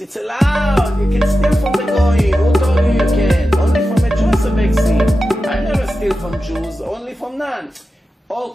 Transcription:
0.41 G1 G3 D4 F4 A#4, kick, shaker
0.55 low woodblock
0.77 kick, cross-stick, shaker
0.86 shaker
1.21 low woodblock
1.30 shaker
1.44 low woodblock
1.52 kick, shaker
1.66 G5
1.74 cross-stick, shaker
1.88 D5, shaker
1.97 D2 D5
2.19 kick, shaker
2.33 low woodblock
2.55 cross-stick, shaker
2.63 shaker
2.77 low woodblock
2.86 G1 A#3
2.99 C5, low woodblock
3.08 shaker
3.30 D2 C5, kick, shaker
3.53 cross-stick, shaker
3.67 shaker
3.75 D5
3.97 A1 C4 E4 A4, kick, shaker
4.11 low woodblock
4.19 A3
4.33 kick, cross-stick, shaker
4.41 shaker
4.77 low woodblock
4.85 A3, shaker
5.00 low woodblock
5.08 kick, shaker
5.21 G5
5.31 cross-stick, shaker
5.44 D5, shaker
5.52 E1 D5
5.74 G4 G5, kick, shaker
5.88 G5, low woodblock
6.11 cross-stick, shaker
6.18 E3, shaker
6.33 kick, low woodblock
6.41 A1
6.55 low woodblock, shaker
6.64 E5, shaker
6.86 E1, kick, shaker
7.08 E1 A3, cross-stick, shaker
7.22 shaker

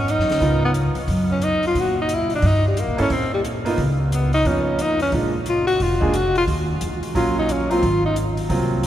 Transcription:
Already playing: G#2 C#4
0.08 D#4, closed hi-hat
0.18 F#2, snare
0.30 D2, snare, open hi-hat
0.41 C#2 B3 D#4 F4 A#4, kick, open hi-hat
0.65 B3
0.74 closed hi-hat
0.95 muted upright bass stroke, open hi-hat
1.08 F#2, kick, open hi-hat
1.32 C#4
1.42 D#4, closed hi-hat
1.63 open hi-hat
1.67 F4
1.75 A#2, kick, open hi-hat
1.80 F#4
2.02 D#4
2.09 closed hi-hat
2.15 E4
2.30 open hi-hat
2.35 D4
2.42 G2, kick, open hi-hat
2.47 D#4
2.68 G3
2.77 A#3, closed hi-hat
2.88 A#2
2.97 G#2 A#3 C#4 E4 A4, open hi-hat
3.02 C#4
3.10 A#2 C4, kick, open hi-hat
3.34 G3
3.45 closed hi-hat
3.65 A#3 B3 D#4 F4, open hi-hat
3.78 C#2, kick, open hi-hat
4.12 B3, closed hi-hat
4.33 D#4, open hi-hat
4.45 F2 A#3 B3 C#4 D#4 F4, kick, open hi-hat
4.79 D#4, closed hi-hat
5.00 C#4, open hi-hat
5.12 A#1 G#3 A#3 D4 F4, kick, open hi-hat
5.46 F4, closed hi-hat
5.67 F#4, open hi-hat
5.80 F1 F4, kick, open hi-hat
6.01 G#3 A#3 D4 G#4, kick
6.14 F#4, closed hi-hat
6.35 F4, open hi-hat
6.47 D#2, kick, open hi-hat
6.81 E2, closed hi-hat
7.03 open hi-hat
7.15 A#1 F#3 A#3 C#4 F4, kick, open hi-hat
7.39 D#4
7.49 C#4, closed hi-hat
7.71 F#3 A#3 C4 F4, open hi-hat
7.83 G#1, kick, open hi-hat
8.06 D#4
8.16 closed hi-hat
8.37 open hi-hat
8.49 C2 F#3 A#3 C4 F4, kick, open hi-hat

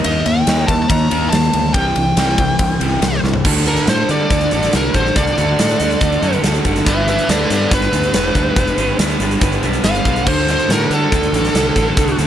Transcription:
0.04 D#2 D#3 A#3 D#4 D#5, ride
0.26 D#2 D#3 A#3 G5, ride
0.47 D#2 D#3 A#3 D#4, snare, ride
0.68 D#2 D#3 A#3 A5, kick, ride
0.82 A5
0.88 D#2 D#3 A#3 A#5, kick, ride
1.11 D#2 D#3 A#3 D#4, ride
1.29 D#2 D#3 A#3 A5, snare, ride
1.44 snare
1.53 D2 D#3 A#3, ride
1.74 C2 C3 E3 G3 G5, kick, ride
1.96 C2 C3 E3, ride
2.17 C2 C3 E3 G3, snare, ride
2.38 C2 C3 E3, kick, ride
2.59 C2 C3 E3, kick, ride
2.80 C2 C3 E3 G3, ride
3.01 C2 C3 E3, snare, ride
3.14 snare
3.23 C2 C3 E3, snare
3.34 floor tom
3.45 D2 D3 D4 F#4 A4, kick, crash
3.66 D3 D4 F#4 A4 A#4, closed hi-hat
3.77 closed hi-hat
3.87 A2 D3 D4 F#4 A4 C5, snare, closed hi-hat
4.09 D3 D4 F#4 A4 D5, closed hi-hat
4.30 D2 D3 D4 F#4 A4, kick, closed hi-hat
4.41 closed hi-hat
4.51 A1 D3 D4 F#4 A4, closed hi-hat
4.63 snare, closed hi-hat
4.73 C2 D3 D4 F#4 A4 A#4, snare, closed hi-hat
4.94 A1 D3 D4 F#4 A4 C5, kick, closed hi-hat
5.06 snare
5.15 C2 D3 D4 F#4 A4 D5, kick, closed hi-hat
5.27 closed hi-hat
5.38 D2 D3 D4 F#4 A4, closed hi-hat
5.58 A2 D3 D4 F#4 A4, snare, closed hi-hat
5.69 closed hi-hat
5.80 D2 D3 D4 F#4 A4, closed hi-hat
5.91 closed hi-hat
6.00 D2 D3 D4 F#4 A4, kick, closed hi-hat
6.12 closed hi-hat
6.22 F#2 D3 D4 F#4 A4, closed hi-hat
6.33 closed hi-hat
6.43 D2 D3 D4 F#4 A4, snare, closed hi-hat
6.55 closed hi-hat
6.65 F#1 D3 D4 F#4 A4, kick, closed hi-hat
6.76 snare, closed hi-hat
6.85 G1 G3 B3 D4 B4, kick, closed hi-hat
6.89 E5
7.07 G3 B3 D4 B4 E5, closed hi-hat
7.19 closed hi-hat
7.29 D2 G3 B3 D4 A4 B4 D5, snare, closed hi-hat
7.50 G2 G3 B3 D4 A4 B4 D5, closed hi-hat
7.71 G1 G3 B3 D4 B4, kick, closed hi-hat
7.82 closed hi-hat
7.92 D2 G3 B3 D4 B4, closed hi-hat
8.03 closed hi-hat
8.14 E1 G3 B3 D4 B4, snare, closed hi-hat
8.35 D2 G3 B3 D4 B4, kick, closed hi-hat
8.56 E1 G3 B3 D4 B4, kick, closed hi-hat
8.67 closed hi-hat
8.77 G1 G3 B3 D4 B4, closed hi-hat
8.99 D2 G3 B3 D4 B4, snare, closed hi-hat
9.10 closed hi-hat
9.20 G1 G3 B3 D4 B4, closed hi-hat
9.31 closed hi-hat
9.41 G1 G3 B3 D4 B4, kick, closed hi-hat
9.52 closed hi-hat
9.63 B1 G3 B3 D4 B4, closed hi-hat
9.73 closed hi-hat
9.84 G1 G3 B3 D4 B4 F5, snare, closed hi-hat
9.95 closed hi-hat
10.05 B1 G3 B3 D4 B4, kick, closed hi-hat
10.16 closed hi-hat
10.25 D2 D3 D4 F#4 A4 C5, kick, crash
10.47 D3 D4 F#4 A4, snare, closed hi-hat
10.51 C5
10.59 closed hi-hat
10.69 A2 D3 D4 F#4 A4 A#4, snare, closed hi-hat
10.90 D3 D4 F#4 A4, closed hi-hat
11.12 D2 D3 D4 F#4 A4, kick, closed hi-hat
11.23 closed hi-hat
11.33 A1 D3 D4 F#4 A4, closed hi-hat
11.45 snare, closed hi-hat
11.54 C2 D3 D4 F#4 A4, snare, closed hi-hat
11.75 A1 D3 D4 F#4 A4, kick, closed hi-hat
11.97 C2 D3 D4 F#4 A4, kick, closed hi-hat
12.08 closed hi-hat
12.19 D2 D3 D4 F#4 A4, snare, closed hi-hat

